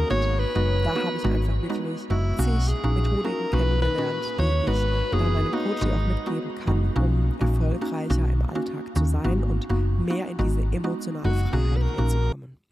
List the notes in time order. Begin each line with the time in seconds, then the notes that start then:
Already playing: A#4
0.10 G#1 A#3 B3 D#4 F#4 C#5
0.39 B4
0.55 F#1 G#3 B3 D#4 F#4
0.95 A#3 B3 D#4 F#4
1.24 G#1 G#3 B3 D#4 F#4
1.70 G#3 B3 D#4 F#4
2.10 F#1 G#3 B3 D#4 E4 F#4
2.39 B1 A#3 C#4 D#4 F#4
2.68 G#4
2.84 A#1 A#3 C#4 D#4 F#4
3.24 A#3 C#4 D#4 F#4 A#4
3.53 B1 A#3 C#4 D#4 F#4 B4
3.82 B4
3.98 A#2 C#4 D#4 F#4
4.38 D#2 A#3 C#4 D#4 F#4 C#5
4.67 G#1 G#3 B3 D#4 F#4 B4
5.12 F#1 A#3 B3 D#4 F#4 G#4
5.53 A#3 B3 D#4 F#4
5.81 G#1 G#3 B3 D#4 F#4
6.27 G#3 B3 D#4 F#4
6.67 F#1 G#3 B3 D#4 F#4
6.96 B1 A#3 C#4 D#4 F#4
7.41 A#1 A#3 C#4 D#4 F#4
7.81 A#3 C#4 D#4 F#4
8.10 B1 A#3 C#4 D#4 F#4
8.55 A#3 C#4 D#4 F#4
8.96 D#2 A#3 C#4 D#4 F#4
9.24 G#1 A#3 B3 D#4 F#4
9.69 F#1 A#3 B3 D#4 F#4
10.10 A#3 B3 D#4 F#4
10.39 G#1 G#3 B3 D#4 F#4
10.84 G#3 B3 D#4 F#4
11.24 F#1 G#3 B3 D#4 F#4
11.53 B1 A#3 C#4 D#4 F#4 G#4
11.76 B4
11.82 A#4
11.98 A#1 A#3 C#4 D#4 F#4